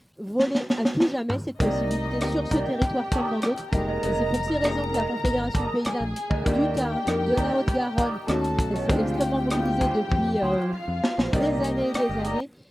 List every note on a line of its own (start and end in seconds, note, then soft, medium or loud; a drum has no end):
0.40 snare medium
0.55 snare medium
0.70 snare medium
0.85 snare medium
1.00 snare medium
1.30 mid tom medium
1.59 2.21 C2 medium
1.59 2.05 A#3 medium
1.59 2.05 C4 medium
1.59 1.88 D#4 medium
1.59 2.49 D#4 medium
1.59 2.06 D#4 medium
1.59 2.06 G4 medium
1.59 1.88 A#4 medium
1.59 1.88 D5 medium
1.59 2.49 D#5 medium
1.59 kick medium
1.59 closed hi-hat medium
1.91 closed hi-hat medium
2.05 muted clean electric guitar stroke soft
2.20 2.45 D2 medium
2.20 3.10 A#3 medium
2.20 3.11 C4 medium
2.20 3.11 D#4 medium
2.20 3.12 G4 medium
2.20 cross-stick medium
2.20 closed hi-hat medium
2.36 muted clean electric guitar stroke soft
2.51 2.63 C2 medium
2.51 2.68 D#4 medium
2.51 3.70 G4 medium
2.51 2.67 A#4 medium
2.51 2.65 D5 medium
2.51 3.71 G5 medium
2.51 kick medium
2.51 closed hi-hat medium
2.66 muted clean electric guitar stroke soft
2.82 kick medium
2.82 cross-stick soft
2.82 closed hi-hat medium
2.97 muted clean electric guitar stroke soft
3.12 3.32 D#4 medium
3.12 3.27 A#4 medium
3.12 3.26 D5 medium
3.12 kick medium
3.12 closed hi-hat medium
3.27 muted clean electric guitar stroke soft
3.42 muted clean electric guitar stroke soft
3.42 cross-stick loud
3.42 closed hi-hat medium
3.57 muted clean electric guitar stroke soft
3.57 closed hi-hat soft
3.72 3.97 F1 medium
3.72 3.79 G3 medium
3.72 4.45 A#3 medium
3.72 4.46 D#4 medium
3.72 4.46 G4 medium
3.72 5.81 A#4 medium
3.72 5.81 A#5 medium
3.72 kick medium
3.72 closed hi-hat medium
3.78 4.48 G#3 medium
3.88 4.01 G#4 soft
3.88 4.02 A#4 soft
3.88 4.03 D#5 medium
4.03 5.06 F1 medium
4.03 4.31 G#4 medium
4.03 4.31 A#4 medium
4.03 4.31 D#5 medium
4.03 closed hi-hat medium
4.34 closed hi-hat medium
4.48 muted clean electric guitar stroke soft
4.63 5.53 G#3 medium
4.63 5.54 A#3 medium
4.63 5.54 D#4 medium
4.63 5.55 G#4 medium
4.63 cross-stick medium
4.63 closed hi-hat medium
4.79 muted clean electric guitar stroke soft
4.94 5.11 G#4 medium
4.94 5.08 A#4 medium
4.94 5.07 D#5 medium
4.94 closed hi-hat medium
5.09 muted clean electric guitar stroke soft
5.25 5.49 G#1 medium
5.25 kick medium
5.25 closed hi-hat medium
5.39 muted clean electric guitar stroke soft
5.54 5.67 G1 medium
5.54 5.75 G#4 medium
5.54 5.70 A#4 medium
5.54 5.69 D#5 medium
5.54 kick medium
5.54 closed hi-hat medium
5.70 muted clean electric guitar stroke soft
5.85 6.45 G#4 medium
5.85 6.45 G#5 medium
5.85 muted clean electric guitar stroke soft
5.85 muted fingered electric bass stroke soft
5.85 cross-stick medium
5.85 closed hi-hat medium
6.00 6.13 A#1 medium
6.00 muted clean electric guitar stroke soft
6.16 closed hi-hat medium
6.30 6.43 D2 medium
6.30 6.45 G#4 medium
6.30 6.45 A#4 medium
6.30 6.47 D#5 medium
6.30 kick medium
6.45 6.94 D#2 medium
6.45 6.91 A#3 medium
6.45 6.91 D4 medium
6.45 6.74 D#4 medium
6.45 6.92 D#4 medium
6.45 8.25 G4 medium
6.45 6.92 G4 medium
6.45 6.74 A#4 medium
6.45 6.75 D5 medium
6.45 8.25 G5 medium
6.45 kick medium
6.45 closed hi-hat medium
6.77 closed hi-hat medium
6.91 muted clean electric guitar stroke soft
7.06 7.31 F2 medium
7.06 7.97 A#3 medium
7.06 7.97 D4 medium
7.06 7.98 D#4 medium
7.06 7.98 A#4 medium
7.06 cross-stick medium
7.06 closed hi-hat medium
7.22 muted clean electric guitar stroke soft
7.36 7.50 D#2 medium
7.36 7.54 D#4 medium
7.36 7.52 A#4 medium
7.36 7.51 D5 medium
7.36 kick medium
7.36 closed hi-hat medium
7.52 muted clean electric guitar stroke soft
7.68 kick medium
7.68 closed hi-hat medium
7.82 muted clean electric guitar stroke soft
7.97 8.14 D#4 medium
7.97 8.12 A#4 medium
7.97 8.11 D5 medium
7.97 kick medium
7.97 closed hi-hat medium
8.12 muted clean electric guitar stroke soft
8.27 8.59 D#2 medium
8.27 8.77 A3 medium
8.27 8.77 C#4 medium
8.27 8.77 D#4 medium
8.27 8.78 F#4 medium
8.27 8.88 A4 medium
8.27 8.88 A5 medium
8.27 muted clean electric guitar stroke soft
8.27 cross-stick medium
8.27 closed hi-hat medium
8.43 muted clean electric guitar stroke soft
8.43 closed hi-hat soft
8.59 8.83 B1 medium
8.59 kick medium
8.59 closed hi-hat medium
8.74 8.88 D#4 soft
8.74 8.89 F#4 medium
8.74 8.90 C#5 medium
8.74 closed hi-hat soft
8.88 9.92 D2 medium
8.88 9.34 G#3 medium
8.88 9.35 C4 medium
8.88 9.35 D4 medium
8.88 8.97 D#4 medium
8.88 9.17 F4 medium
8.88 10.68 G4 medium
8.88 9.17 G#4 medium
8.88 9.18 C5 medium
8.88 10.68 G5 medium
8.88 kick loud
8.88 closed hi-hat medium
8.98 9.39 F4 medium
9.20 closed hi-hat medium
9.35 muted clean electric guitar stroke soft
9.50 10.40 G#3 medium
9.50 10.41 C4 medium
9.50 10.41 D4 medium
9.50 9.58 E4 medium
9.50 cross-stick medium
9.50 closed hi-hat medium
9.59 10.45 F4 medium
9.66 muted clean electric guitar stroke soft
9.80 9.97 F4 medium
9.80 9.96 G#4 medium
9.80 9.95 C5 medium
9.80 kick medium
9.80 closed hi-hat medium
9.96 muted clean electric guitar stroke soft
10.12 10.36 F2 medium
10.12 muted clean electric guitar stroke soft
10.12 kick medium
10.27 muted clean electric guitar stroke soft
10.42 10.54 D2 medium
10.42 10.55 F4 medium
10.42 10.55 G#4 medium
10.42 10.56 C5 medium
10.57 10.71 F4 soft
10.57 10.71 G#4 soft
10.57 10.70 C5 soft
10.71 11.31 F4 medium
10.71 11.31 F5 medium
10.71 muted fingered electric bass stroke soft
10.71 muted clean electric guitar stroke soft
10.88 11.00 F2 medium
10.88 muted clean electric guitar stroke soft
11.04 snare medium
11.18 11.30 A#1 medium
11.18 11.32 F4 soft
11.18 11.33 G#4 medium
11.18 11.34 C5 medium
11.18 snare medium
11.32 11.81 C2 medium
11.32 12.23 A#3 medium
11.32 12.40 A#3 medium
11.32 12.23 C4 medium
11.32 11.61 D#4 medium
11.32 12.24 D#4 medium
11.32 12.40 G4 medium
11.32 12.25 G4 medium
11.32 11.61 A#4 medium
11.32 11.61 D5 medium
11.32 12.40 D#5 medium
11.32 kick medium
11.32 closed hi-hat medium
11.64 closed hi-hat medium
11.79 muted clean electric guitar stroke soft
11.94 12.29 G5 medium
11.94 muted fingered electric bass stroke soft
11.94 cross-stick medium
11.94 closed hi-hat medium
12.09 12.33 G1 medium
12.09 muted clean electric guitar stroke soft
12.24 12.40 D#4 medium
12.24 12.39 A#4 medium
12.24 12.38 D5 medium
12.24 12.40 A#5 medium
12.24 closed hi-hat medium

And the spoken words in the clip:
volé à tout jamais cette possibilité sur ce territoire comme dans d'autres. Et c'est pour ces raisons que la Confédération paysanne du Tarn, de la Haute-Garonne, s'est extrêmement mobilisée depuis euh, des années et des années.